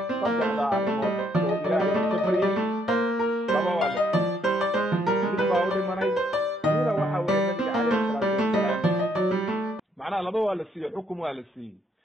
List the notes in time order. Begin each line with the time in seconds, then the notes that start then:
Already playing: D5
0.09 C4
0.25 A#3
0.41 A3 C5
0.72 G3 D5
0.87 A3
1.02 G3 D#5
1.18 C5
1.34 F3 D5
1.49 D#5
1.64 F#3 D5
1.73 D#5
1.79 G3 D5
1.88 D#5
1.94 A3 D5
2.03 D#5
2.11 D5
2.18 D#5
2.23 F#3 D5
2.34 D#5
2.42 G3 D5
2.56 A3
2.88 A#3 C5
3.19 A#4
3.48 G3 C5
3.81 F5
3.97 D#5
4.13 F3 D5
4.43 G3 C5
4.61 D5
4.74 G#3 C5
4.92 F3
5.07 G3 A#4
5.22 G#3
5.37 G3 B4
5.54 C5
5.71 D5
6.01 B4
6.16 C5
6.33 D5
6.64 D#3 D#5
6.97 D3
7.28 G3 D5
7.59 C4
7.74 A#3
7.90 A3 C5
8.21 G3 D5
8.38 A3
8.53 G3 D#5
8.68 C5
8.84 F3 D5
8.99 D#5
9.15 F#3 D5
9.31 G3
9.48 A3